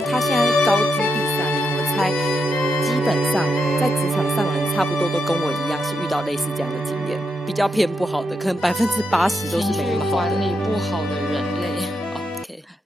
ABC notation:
X:1
M:4/4
L:1/8
Q:1/4=59
K:G
V:1 name="Violin"
d'2 a2 b c' b c' | d'6 z2 | b a g2 d3 e |]
V:2 name="Violin"
d2 A2 B c B c | d6 z2 | B,8 |]
V:3 name="Viola"
F2 F6 | G2 B2 F2 G2 | B A G2 D3 E |]
V:4 name="Cello" clef=bass
D,8- | D,4 D,4 | G,,8 |]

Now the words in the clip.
他现在高居第三名，我猜基本上在职场上人差不多都跟我一样是遇到类似这样的经验，比较偏不好的，可能百分之八十都是没那么好的。管理不好的人类， OK，